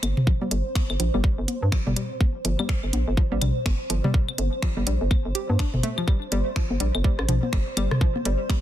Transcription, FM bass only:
0.03 0.13 G1 medium
0.51 0.62 G1 loud
0.90 0.97 G1 medium
1.00 1.10 A#1 medium
1.14 1.21 G1 loud
1.38 1.45 G1 loud
1.63 1.70 G2 medium
1.87 1.94 G1 loud
2.45 2.55 G1 loud
2.83 2.91 G1 medium
2.93 3.04 A#1 medium
3.08 3.15 G1 loud
3.32 3.39 A1 loud
3.42 3.52 A#1 medium
3.66 3.76 G1 medium
3.90 4.01 G1 medium
4.38 4.49 G1 loud
4.77 4.84 G1 medium
4.87 4.97 A#1 medium
5.01 5.08 G1 loud
5.25 5.33 G1 medium
5.50 5.57 G2 medium
5.74 5.81 G1 loud
6.32 6.43 G1 medium
6.71 6.78 G1 medium
6.80 6.91 A#1 loud
6.95 7.02 G1 loud
7.19 7.26 A1 loud
7.29 7.39 A#1 medium
7.53 7.63 G1 medium
7.77 7.88 G1 medium
8.25 8.36 G1 loud

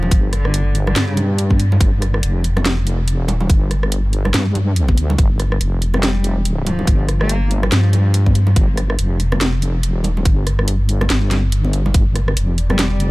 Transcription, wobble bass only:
0.11 0.95 G1 medium
0.96 1.79 G2 loud
1.81 2.21 G1 medium
2.23 3.11 F1 loud
3.11 3.36 E1 loud
3.36 3.48 D#1 loud
3.50 4.33 G1 medium
4.34 4.96 G2 loud
4.97 5.17 D2 loud
5.18 5.59 G1 medium
5.61 6.86 F1 medium
6.87 7.70 G1 medium
7.72 8.55 G2 medium
8.56 8.97 G1 medium
8.99 9.87 F1 loud
9.87 10.12 E1 loud
10.12 10.24 D#1 loud
10.25 11.09 G1 medium
11.10 11.93 G1 loud
11.94 12.35 G1 loud
12.37 13.10 F1 loud

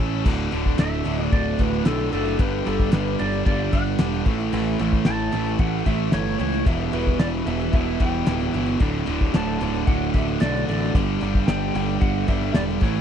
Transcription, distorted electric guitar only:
0.00 0.25 A3 medium
0.00 0.26 C#4 medium
0.00 0.25 E4 medium
0.00 0.26 A4 medium
0.25 0.50 D2 medium
0.25 0.51 A2 medium
0.25 0.51 D3 loud
0.52 0.77 D2 medium
0.52 0.78 A2 medium
0.52 0.78 D3 loud
0.78 1.04 D2 medium
0.78 1.04 A2 loud
0.78 1.04 D3 loud
1.05 1.30 D2 medium
1.05 1.30 A2 medium
1.05 1.31 D3 medium
1.32 1.58 D2 loud
1.32 1.58 A2 loud
1.32 1.59 D3 loud
1.59 1.83 D2 loud
1.59 1.84 A2 loud
1.59 1.85 D3 loud
1.85 2.11 D2 medium
1.85 2.11 A2 medium
1.85 2.12 D3 medium
2.12 2.37 D2 medium
2.12 2.38 A2 medium
2.12 2.38 D3 medium
2.38 2.65 G2 medium
2.38 2.65 D3 medium
2.38 2.65 G3 medium
2.66 2.92 G2 medium
2.66 2.92 D3 medium
2.66 2.93 G3 loud
2.93 3.19 G2 loud
2.93 3.19 D3 medium
2.93 3.19 G3 loud
3.20 3.45 G2 medium
3.20 3.46 D3 medium
3.20 3.46 G3 medium
3.46 3.71 G2 loud
3.46 3.72 D3 loud
3.46 3.73 G3 loud
3.73 3.98 G2 medium
3.73 3.98 D3 loud
3.73 3.99 G3 loud
3.99 4.25 G2 medium
3.99 4.25 D3 medium
3.99 4.25 G3 medium
4.26 4.51 A2 loud
4.26 4.52 E3 loud
4.26 4.52 A3 loud
4.52 4.78 A2 medium
4.52 4.79 E3 loud
4.52 4.79 A3 medium
4.79 5.05 A2 medium
4.79 5.06 E3 medium
4.79 5.06 A3 loud
5.06 5.31 A2 medium
5.06 5.32 E3 loud
5.06 5.31 A3 medium
5.32 5.58 A2 medium
5.32 5.58 E3 medium
5.32 5.59 A3 medium
5.59 5.84 A2 loud
5.59 5.85 E3 loud
5.59 5.85 A3 loud
5.85 6.11 A2 medium
5.85 6.12 E3 medium
5.85 6.12 A3 loud
6.12 6.38 A2 medium
6.12 6.38 E3 medium
6.12 6.38 A3 loud
6.39 6.65 A2 medium
6.39 6.65 E3 loud
6.39 6.65 A3 medium
6.66 6.92 E2 medium
6.66 6.92 B2 loud
6.66 6.93 E3 loud
6.93 7.18 E2 medium
6.93 7.19 B2 loud
6.93 7.19 E3 loud
7.20 7.45 E2 loud
7.20 7.46 B2 loud
7.20 7.46 E3 medium
7.46 7.72 E2 medium
7.46 7.72 B2 medium
7.46 7.73 E3 medium
7.73 7.99 E2 medium
7.73 8.00 B2 loud
7.73 8.00 E3 loud
8.00 8.25 E2 loud
8.00 8.26 B2 medium
8.00 8.27 E3 medium
8.27 8.52 E2 medium
8.27 8.53 B2 medium
8.27 8.53 E3 loud
8.53 8.79 E2 medium
8.53 8.79 B2 loud
8.53 8.79 E3 medium
8.80 9.05 D2 medium
8.80 9.05 A2 medium
8.80 9.05 D3 loud
9.06 9.31 D2 medium
9.06 9.32 A2 loud
9.06 9.32 D3 medium
9.32 9.58 D2 loud
9.32 9.59 A2 medium
9.32 9.59 D3 loud
9.59 9.85 D2 medium
9.59 9.86 A2 medium
9.59 9.86 D3 medium
9.87 10.13 D2 loud
9.87 10.13 A2 loud
9.87 10.14 D3 loud
10.14 10.39 D2 medium
10.14 10.40 A2 loud
10.14 10.40 D3 loud
10.41 10.67 D2 medium
10.41 10.67 A2 medium
10.41 10.68 D3 loud
10.68 10.93 D2 medium
10.68 10.93 A2 medium
10.68 10.93 D3 medium
10.94 11.19 G2 medium
10.94 11.20 D3 medium
10.94 11.20 G3 medium
11.20 11.45 G2 medium
11.20 11.46 D3 medium
11.20 11.46 G3 medium
11.47 11.73 G2 medium
11.47 11.74 D3 medium
11.47 11.74 G3 loud
11.74 12.00 G2 medium
11.74 12.01 D3 medium
11.74 12.01 G3 medium
12.01 12.27 G2 loud
12.01 12.27 D3 loud
12.01 12.27 G3 loud
12.28 12.53 G2 loud
12.28 12.53 D3 loud
12.28 12.54 G3 loud
12.54 12.80 G2 medium
12.54 12.80 D3 medium
12.54 12.80 G3 medium
12.82 13.01 A2 loud
12.82 13.01 E3 loud
12.82 13.01 A3 loud

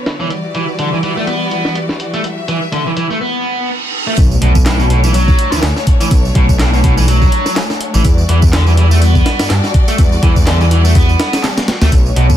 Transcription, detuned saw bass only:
4.18 4.36 B1 loud
4.42 5.34 B1 medium
5.53 5.61 D2 soft
5.63 5.73 D2 medium
6.11 6.30 B1 loud
6.35 7.28 B1 medium
7.95 8.02 A1 medium
8.05 8.23 E2 loud
8.29 9.21 E2 medium
9.40 9.48 G2 soft
9.50 9.60 G2 medium
9.99 10.17 E2 loud
10.23 11.15 E2 medium
11.82 11.89 D2 loud
11.92 12.11 B1 loud
12.16 12.36 B1 medium

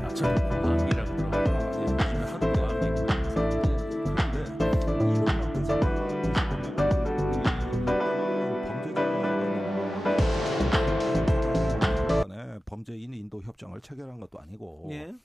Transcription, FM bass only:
0.24 0.34 E1 medium
0.51 0.61 E1 loud
0.64 0.85 E2 loud
0.91 1.13 E1 loud
1.18 1.40 G#1 medium
1.46 1.57 A1 loud
1.87 1.97 C2 medium
2.14 2.25 G1 medium
2.42 2.52 A1 medium
2.82 3.03 A1 loud
3.09 3.31 C2 loud
3.36 3.58 A1 loud
3.64 3.75 A1 loud
4.05 4.16 G1 medium
4.33 4.43 G1 medium
4.60 4.70 A1 medium
4.87 4.97 A1 loud
5.00 5.22 A2 medium
5.27 5.49 A1 loud
5.55 5.76 F#1 medium
5.82 5.93 G1 loud
6.24 6.34 A1 medium
6.51 6.61 F#1 medium
6.78 6.88 G1 medium
7.18 7.40 G1 medium
7.45 7.67 B1 loud
7.73 7.94 D#1 medium
10.18 10.30 A1 loud
10.60 10.70 C2 medium
10.87 10.97 G1 medium
11.14 11.25 A1 medium
11.55 11.76 A1 loud
11.82 12.04 C2 loud
12.09 12.23 A1 loud

